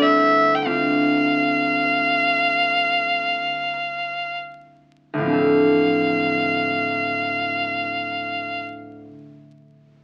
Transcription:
Already playing: D2 C4 E4
0.03 E5
0.55 G5
0.65 C4 D4 F4 F5
5.14 D2
5.18 A2 F3
5.23 C4 F5
5.29 D4 A4

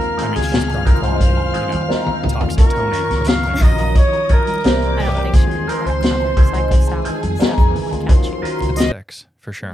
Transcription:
Already playing: D#2 D#3 G#3 C4 F4 A#4 F5 F6
0.01 closed hi-hat
0.17 G#3 C4 D#4 G#4, closed hi-hat, muted conga
0.36 C#2 G#4, snare, closed hi-hat
0.51 muted clean electric guitar stroke, snare, closed hi-hat, high conga
0.68 muted clean electric guitar stroke, closed hi-hat
0.85 C2 D#3 G#3 C4 D#4 E4 G#4 A#4, kick, closed hi-hat, muted conga, low conga
0.94 F4
1.03 G#3 C4 D#4 G#4 C5, closed hi-hat
1.20 F5, muted clean electric guitar stroke, kick, closed hi-hat, muted conga
1.37 muted clean electric guitar stroke
1.42 G#5
1.54 G#3 C4 D#4 G#4, muted fingered electric bass stroke, closed hi-hat, muted conga
1.71 D#2, muted clean electric guitar stroke, closed hi-hat, high conga
1.88 G#3 C4 D#4 A#4, snare, muted conga, high conga
2.06 D#2, high tom
2.23 C#2, muted clean electric guitar stroke, mid tom, muted conga, low conga
2.40 D2 D#3 G#3 C4 F4, muted clean electric guitar stroke, floor tom
2.58 D#2 D#3 F#3 C#4 D#4 A#4 C#5 D#5 C#6, kick, closed hi-hat, muted conga, low conga
2.66 F4
2.76 closed hi-hat
2.91 F#3 C#4 F4 A#4, closed hi-hat, muted conga
3.11 C#2, snare, closed hi-hat
3.26 F5, muted clean electric guitar stroke, snare, closed hi-hat, high conga
3.44 muted clean electric guitar stroke, closed hi-hat
3.61 A#1 D#3 F3 F#3 C#4 F4 A#4 D#5 D#6, kick, closed hi-hat, muted conga, low conga
3.68 F#3
3.78 F#3 C#4 F4 A#4, closed hi-hat
3.95 C#5, muted clean electric guitar stroke, kick, closed hi-hat, muted conga
4.13 muted clean electric guitar stroke, closed hi-hat
4.29 F#3 C#4 F4 A#4, kick, closed hi-hat, muted conga
4.47 muted clean electric guitar stroke, closed hi-hat, high conga
4.64 C2 E3 G3 A#3 C4 E4 G4 C5 D5 D6, snare, closed hi-hat, high conga
4.82 closed hi-hat
4.99 G4, muted clean electric guitar stroke, open hi-hat, muted conga, low conga
5.15 E3 A#3 C4 A#4, muted clean electric guitar stroke, closed hi-hat
5.33 D#2 D#3 G#3 C4 F4 G#4 C5 C6, kick, closed hi-hat, muted conga, low conga
5.51 closed hi-hat
5.67 F3 C4 D#4 G#4 A#4, closed hi-hat, muted conga
5.86 C#2 C5, closed hi-hat
6.02 muted clean electric guitar stroke, snare, closed hi-hat, muted conga, high conga
6.20 muted clean electric guitar stroke
6.36 C2 D#3 F3 G#3 C4 D#4 G#4, kick, closed hi-hat, low conga
6.53 F3 C4 D#4 G#4, closed hi-hat
6.70 G#4 G#5, muted clean electric guitar stroke, kick, closed hi-hat
6.87 muted clean electric guitar stroke, closed hi-hat
7.05 F3 C4 D#4 G#4, muted fingered electric bass stroke, closed hi-hat
7.22 F2, muted clean electric guitar stroke, closed hi-hat, high conga
7.39 F3 C4 D#4 A#4, muted fingered electric bass stroke, snare, closed hi-hat, muted conga, high conga
7.57 F2, kick, closed hi-hat
7.74 muted clean electric guitar stroke, open hi-hat, muted conga, low conga
7.91 D2 D#3 G#3 C4 F4, muted clean electric guitar stroke, closed hi-hat
8.09 D#2 D#3 F#3 C#4 E4 C5 C6, kick, closed hi-hat, muted conga, low conga
8.16 F4
8.27 closed hi-hat
8.42 F#3 C#4 F4 F#4 A#4, closed hi-hat, muted conga
8.61 C#2, closed hi-hat
8.76 D#5, muted clean electric guitar stroke, snare, closed hi-hat, muted conga, high conga

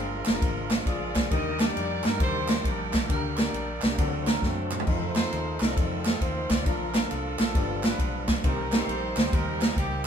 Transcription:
Already playing: G1 A#2 D3 F3 G#3 A#3 D4 F4 G#4 A#4
0.26 F1 G#3 A#3 C#4 F4 A#4, snare, clap, ride bell
0.33 D4
0.42 G#1, kick, ride bell
0.70 snare, clap, ride bell
0.86 A#1 F4 G#4 D5, kick, ride bell
1.15 kick, snare, clap, ride bell
1.31 D#2 D#3 G3 A#3 D4 D#4 G4 A#4 D5 D#5, kick, ride bell
1.60 G3 A#3 D4 D#4 G4 A#4 D5 A5, snare, clap, ride bell
1.76 F2, ride bell
2.04 G2 G3 A#3 D4 D#4 A4 A#4, snare, clap, ride bell
2.10 A#4
2.20 D#2 G4 C5, kick, ride bell
2.48 snare, clap, ride bell
2.64 A#1 D4 G4 A#4, kick, ride bell
2.93 kick, snare, clap, ride bell
3.08 D2 D3 A3 D4 G4 A#4, kick, ride bell
3.14 A#3
3.37 D4 G4 A#4 D5, snare, clap, ride bell
3.53 A#1, ride bell
3.82 C2 D4 G4 A#4, snare, clap, ride bell
3.98 D2 D3 F#3 A3 C4 D4 F#4 A4 D5, kick, ride bell
4.27 A#4, snare, clap, ride bell
4.42 F#2 C4 F#4 A4, kick, snare
4.71 clap, mid tom
4.80 floor tom
4.85 F2 D#3 F3 G#3 C4 D#4 F4 A4 C5 D#5, kick, crash
4.92 A3
5.15 C4 D#4 F4 A4 C5 D#5, snare, clap, ride bell
5.33 D#2, ride bell
5.60 C2 C4 D#4 F4 A4 A#4 C5, snare, clap, ride bell
5.68 D5
5.76 F2 C4 D#4 A4, kick, ride bell
6.05 snare, clap, ride bell
6.21 D#2 C5, kick, ride bell
6.50 D2 D5, kick, snare, clap, ride bell
6.65 A#1 A#2 D3 F3 A#3 D4 F4 A4 A#4 D5, kick, ride bell
6.94 A#3 D4 F4 A4 F5, snare, clap, ride bell
7.10 C2 D4 F4 A4, ride bell
7.38 A#1 A#3 D4 F4 A4 F5, snare, clap, ride bell
7.54 G1 G2 D3 F3 G3 B3 D4 F4 G4 D5, kick, ride bell
7.83 D4 F4 B4, snare, clap, ride bell
7.99 B1, kick, ride bell
8.28 kick, snare, clap, ride bell
8.43 C2 C3 D#3 G3 A#3 C4 D#4 G4 A#4 C5, kick, ride bell
8.72 A#3 C4 D#4 G4 A4 C5, snare, clap, ride bell
8.87 A#1, ride bell
9.16 D2 A#3 C4 D#4 G4 C5, snare, clap, ride bell
9.33 D#2 D#4 G4 A#4, kick, ride bell
9.61 snare, clap, ride bell
9.77 C#2 G4, kick, ride bell

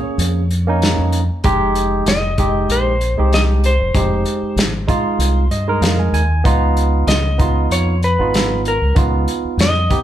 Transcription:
Already playing: A#3 C#4 G#4 C#5
0.18 F2, closed hi-hat
0.51 closed hi-hat
0.67 A#3 C#4 D#4
0.82 snare, closed hi-hat
0.99 F2
1.12 closed hi-hat
1.44 F1 G#3 D#4 G4, kick, closed hi-hat
1.75 closed hi-hat
2.06 F1 D#5, snare, closed hi-hat
2.38 G#3 D#4 G4, kick, closed hi-hat
2.69 A#1 C5, closed hi-hat
3.01 closed hi-hat
3.17 C2 G#3 D#4 G4
3.33 D#5, snare, closed hi-hat
3.64 C5, closed hi-hat
3.80 F1
3.94 F1 G#3 D#4 G4, kick, closed hi-hat
4.25 closed hi-hat
4.42 muted fingered electric bass stroke
4.56 G#1, snare, closed hi-hat
4.87 G#3 D#4 F4, kick, closed hi-hat
5.19 C2, closed hi-hat
5.50 G2 D#5, closed hi-hat
5.68 G#3 D#4 A#4
5.81 F2 F5, snare, closed hi-hat
5.99 G#5
6.12 D#2 G#5, closed hi-hat
6.44 C#2 B3 D#4 F4, kick, closed hi-hat
6.77 closed hi-hat
7.07 C#2 D#5, snare, closed hi-hat
7.38 B3 D#4 F4, kick, closed hi-hat
7.70 F2 C#5, closed hi-hat
8.03 B4, closed hi-hat
8.19 G#1 B3 D#4 F4
8.34 snare, closed hi-hat
8.65 A#4, closed hi-hat
8.82 C#2
8.95 C#2 B3 D#4 F4, kick, closed hi-hat
9.28 closed hi-hat
9.45 muted fingered electric bass stroke
9.57 F2 D#5, snare, closed hi-hat
9.90 B3 D#4 G4, kick, closed hi-hat

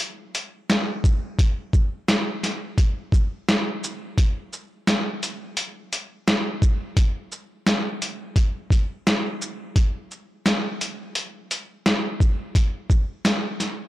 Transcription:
0.35 closed hi-hat, shaker
0.70 snare, closed hi-hat
1.04 kick, shaker
1.39 kick, closed hi-hat
1.73 kick, shaker
2.08 snare, closed hi-hat
2.43 snare, closed hi-hat, shaker
2.78 kick, closed hi-hat
3.12 kick, shaker
3.49 snare, closed hi-hat
3.84 shaker
4.18 kick, closed hi-hat
4.53 shaker
4.87 snare, closed hi-hat
5.23 closed hi-hat, shaker
5.57 closed hi-hat
5.93 closed hi-hat, shaker
6.28 snare, closed hi-hat
6.62 kick, shaker
6.97 kick, closed hi-hat
7.32 shaker
7.67 snare, closed hi-hat
8.02 closed hi-hat, shaker
8.36 kick, closed hi-hat
8.70 kick, closed hi-hat, shaker
9.07 snare, closed hi-hat
9.42 shaker
9.76 kick, closed hi-hat
10.11 shaker
10.46 snare, closed hi-hat
10.81 closed hi-hat, shaker
11.15 closed hi-hat
11.51 closed hi-hat, shaker
11.86 snare, closed hi-hat
12.20 kick, shaker
12.55 kick, closed hi-hat
12.90 kick, shaker
13.25 snare, closed hi-hat
13.60 snare, closed hi-hat, shaker

